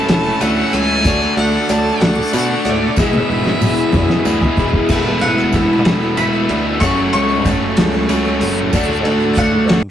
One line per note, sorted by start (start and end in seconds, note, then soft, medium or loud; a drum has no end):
0.00 0.39 E3 medium
0.00 0.40 A3 medium
0.00 0.40 C#4 medium
0.00 0.41 E4 medium
0.00 2.94 A4 medium
0.00 1.04 E5 medium
0.00 2.93 F#5 medium
0.00 1.04 C#6 medium
0.08 0.29 E1 medium
0.08 0.25 E3 medium
0.08 0.25 F#3 medium
0.08 0.26 A3 medium
0.08 0.25 C#4 medium
0.08 0.23 A4 medium
0.08 0.42 A5 medium
0.08 snare loud
0.08 closed hi-hat medium
0.25 0.58 A3 soft
0.25 0.57 C#4 soft
0.25 0.55 A4 medium
0.41 0.62 D2 medium
0.41 1.03 E3 medium
0.41 1.04 A3 medium
0.41 1.04 C#4 medium
0.41 1.05 E4 medium
0.41 0.75 F#5 loud
0.41 closed hi-hat medium
0.41 tambourine loud
0.56 0.72 A3 soft
0.56 0.73 C#4 soft
0.56 0.73 A4 medium
0.72 1.06 C#2 medium
0.72 1.04 F#3 medium
0.72 1.05 A3 medium
0.72 1.06 C#4 medium
0.72 1.06 A4 medium
0.72 1.37 G#5 loud
0.72 closed hi-hat medium
1.04 1.26 D2 medium
1.04 2.31 D3 medium
1.04 1.21 D3 medium
1.04 1.21 F#3 medium
1.04 1.22 A3 medium
1.04 2.32 A3 medium
1.04 1.20 D4 medium
1.04 2.32 D4 loud
1.04 2.33 F#4 medium
1.04 1.19 A4 loud
1.04 2.95 D5 medium
1.04 2.95 D6 medium
1.04 kick loud
1.04 closed hi-hat medium
1.04 tambourine medium
1.20 1.53 A3 medium
1.20 1.52 D4 medium
1.20 1.50 A4 medium
1.20 tambourine soft
1.37 1.57 D2 medium
1.37 1.72 F#5 medium
1.37 closed hi-hat medium
1.51 1.68 A3 soft
1.51 1.69 D4 soft
1.51 1.68 A4 medium
1.51 tambourine soft
1.68 1.90 D2 loud
1.68 2.00 F#3 medium
1.68 2.00 A3 medium
1.68 2.01 D4 medium
1.68 2.01 A4 medium
1.68 2.03 A5 loud
1.68 closed hi-hat medium
1.68 tambourine medium
2.00 2.22 D2 medium
2.00 2.17 D3 medium
2.00 2.17 F#3 medium
2.00 2.18 A3 medium
2.00 2.17 D4 medium
2.00 2.15 A4 medium
2.00 2.67 F#5 medium
2.00 snare loud
2.00 closed hi-hat medium
2.16 2.50 A3 soft
2.16 2.48 D4 soft
2.16 2.46 A4 soft
2.33 2.54 B2 medium
2.33 2.95 D3 medium
2.33 2.96 A3 medium
2.33 2.96 D4 medium
2.33 2.96 F#4 medium
2.33 closed hi-hat medium
2.33 tambourine loud
2.48 2.63 A3 soft
2.48 2.65 D4 soft
2.48 2.65 A4 medium
2.63 2.86 D2 medium
2.63 2.96 F#3 medium
2.63 2.97 A3 medium
2.63 2.97 D4 medium
2.63 2.98 A4 medium
2.63 2.98 D5 medium
2.63 closed hi-hat medium
2.96 3.18 E1 medium
2.96 4.24 E2 loud
2.96 4.24 B2 medium
2.96 3.13 E3 medium
2.96 4.24 E3 medium
2.96 4.24 G#3 medium
2.96 3.13 B3 medium
2.96 4.25 B3 medium
2.96 3.12 E4 medium
2.96 4.25 E4 medium
2.96 3.10 G#4 medium
2.96 4.87 B4 medium
2.96 4.86 E5 medium
2.96 4.54 E5 medium
2.96 4.87 G#5 medium
2.96 4.87 E6 medium
2.96 kick loud
2.96 snare medium
2.96 tambourine medium
3.11 3.46 B3 soft
3.11 3.45 E4 medium
3.11 3.43 G#4 medium
3.11 high tom medium
3.30 3.50 E1 medium
3.44 3.61 B3 soft
3.44 3.62 E4 soft
3.44 3.61 G#4 medium
3.44 snare medium
3.61 3.82 E1 medium
3.61 3.91 E3 medium
3.61 3.92 B3 medium
3.61 3.93 E4 medium
3.61 3.93 G#4 medium
3.61 mid tom medium
3.61 tambourine medium
3.92 4.13 E1 loud
3.92 4.09 E3 medium
3.92 4.09 B3 medium
3.92 4.09 E4 medium
3.92 4.08 G#4 medium
3.92 kick medium
3.92 mid tom medium
3.92 tambourine soft
4.09 4.43 B3 soft
4.09 4.41 E4 soft
4.09 4.39 G#4 medium
4.09 snare medium
4.25 4.46 D2 medium
4.25 4.87 E2 medium
4.25 4.88 B2 medium
4.25 4.88 E3 medium
4.25 4.88 G#3 medium
4.25 4.88 B3 medium
4.25 4.88 E4 medium
4.25 tambourine loud
4.40 4.57 B3 medium
4.40 4.58 E4 medium
4.40 4.57 G#4 medium
4.40 floor tom medium
4.57 4.78 E1 medium
4.57 4.88 E3 medium
4.57 4.89 B3 medium
4.57 4.89 E4 medium
4.57 4.91 G#4 medium
4.57 kick medium
4.74 kick medium
4.87 5.21 E1 medium
4.87 6.15 E2 medium
4.87 6.15 B2 medium
4.87 5.05 E3 medium
4.87 6.16 E3 medium
4.87 6.18 A3 medium
4.87 5.06 B3 medium
4.87 6.16 B3 loud
4.87 5.05 E4 medium
4.87 6.16 E4 medium
4.87 6.79 B4 medium
4.87 6.79 E5 medium
4.87 6.78 A5 medium
4.87 6.79 E6 medium
4.87 kick medium
4.87 crash loud
4.87 tambourine medium
4.92 5.04 A4 medium
5.05 5.39 B3 soft
5.05 5.38 E4 medium
5.05 5.36 A4 medium
5.21 5.52 E1 medium
5.21 6.15 F#5 medium
5.21 ride medium
5.37 5.53 B3 soft
5.37 5.54 E4 soft
5.37 5.53 A4 medium
5.52 5.84 E1 medium
5.52 5.84 E3 medium
5.52 5.85 B3 medium
5.52 5.85 E4 medium
5.52 5.87 A4 medium
5.52 kick medium
5.52 ride medium
5.52 tambourine medium
5.85 6.16 E1 medium
5.85 6.01 E3 medium
5.85 6.02 B3 medium
5.85 6.01 E4 medium
5.85 5.99 A4 medium
5.85 snare loud
5.85 ride medium
6.01 6.35 B3 soft
6.01 6.33 E4 soft
6.01 6.32 A4 soft
6.17 6.48 E1 medium
6.17 6.79 E2 medium
6.17 6.79 B2 medium
6.17 6.80 E3 medium
6.17 6.82 A3 medium
6.17 6.80 B3 medium
6.17 6.80 E4 medium
6.17 6.79 B5 medium
6.17 ride medium
6.17 tambourine medium
6.33 6.49 B3 soft
6.33 6.50 E4 soft
6.33 6.49 A4 medium
6.49 6.80 D2 medium
6.49 6.81 E3 medium
6.49 6.82 B3 medium
6.49 6.82 E4 medium
6.49 6.81 A4 medium
6.49 ride medium
6.80 7.12 F#1 medium
6.80 6.97 F#2 medium
6.80 8.07 F#2 medium
6.80 6.97 C#3 medium
6.80 8.08 C#3 medium
6.80 6.98 F#3 medium
6.80 8.08 F#3 loud
6.80 6.98 A3 medium
6.80 8.10 A3 loud
6.80 6.97 C#4 medium
6.80 8.08 C#4 medium
6.80 8.09 F#4 medium
6.80 9.83 A4 medium
6.80 6.95 A4 medium
6.80 8.71 C#5 medium
6.80 9.83 F#5 medium
6.80 7.12 C#6 medium
6.80 8.71 C#6 medium
6.80 kick medium
6.80 ride medium
6.80 tambourine medium
6.97 7.30 F#3 soft
6.97 7.30 A3 soft
6.97 7.28 C#4 medium
6.97 7.27 A4 medium
7.13 7.45 C#2 medium
7.13 9.01 C#6 loud
7.13 ride medium
7.13 tambourine soft
7.29 7.43 F#3 soft
7.29 7.45 A3 soft
7.29 7.45 C#4 soft
7.29 7.45 A4 medium
7.45 7.76 F#1 medium
7.45 7.76 F#3 medium
7.45 7.77 A3 medium
7.45 7.77 C#4 medium
7.45 7.78 A4 medium
7.45 kick medium
7.45 ride medium
7.45 tambourine medium
7.76 8.08 C#2 medium
7.76 7.93 F#2 medium
7.76 7.93 C#3 medium
7.76 7.93 F#3 medium
7.76 7.93 A3 medium
7.76 7.92 C#4 medium
7.76 7.91 A4 medium
7.76 snare loud
7.76 ride loud
7.92 8.26 F#3 soft
7.92 8.26 A3 medium
7.92 8.25 C#4 medium
7.92 8.24 A4 medium
8.09 8.40 C#2 medium
8.09 8.71 F#2 medium
8.09 8.71 C#3 medium
8.09 8.72 F#3 medium
8.09 8.74 A3 medium
8.09 8.72 C#4 medium
8.09 8.72 F#4 medium
8.09 ride medium
8.09 tambourine medium
8.25 8.40 F#3 soft
8.25 8.41 A3 medium
8.25 8.42 C#4 medium
8.25 8.41 A4 medium
8.41 8.72 F#1 medium
8.41 8.72 F#3 medium
8.41 8.73 A3 medium
8.41 8.74 C#4 medium
8.41 8.74 A4 medium
8.41 ride medium
8.71 9.04 D2 medium
8.71 8.89 D3 medium
8.71 9.83 D3 medium
8.71 8.89 F#3 medium
8.71 8.90 A3 loud
8.71 9.83 A3 medium
8.71 8.90 D4 medium
8.71 9.83 D4 medium
8.71 8.88 A4 loud
8.71 9.83 D5 medium
8.71 9.83 A5 medium
8.71 kick medium
8.71 ride medium
8.71 tambourine medium
8.76 9.83 F#4 medium
8.89 9.22 A3 soft
8.89 9.21 D4 medium
8.89 9.19 A4 medium
9.05 9.36 D2 medium
9.05 ride medium
9.05 tambourine soft
9.20 9.36 A3 soft
9.20 9.37 D4 soft
9.20 9.37 A4 medium
9.36 9.68 D2 medium
9.36 9.67 F#3 medium
9.36 9.68 A3 medium
9.36 9.68 D4 medium
9.36 9.69 A4 medium
9.36 9.83 F#5 medium
9.36 kick medium
9.36 ride medium
9.36 tambourine medium
9.68 9.83 D2 medium
9.68 9.83 D3 medium
9.68 9.83 F#3 medium
9.68 9.83 A3 medium
9.68 9.83 D4 medium
9.68 9.83 A4 medium
9.68 snare loud
9.68 ride loud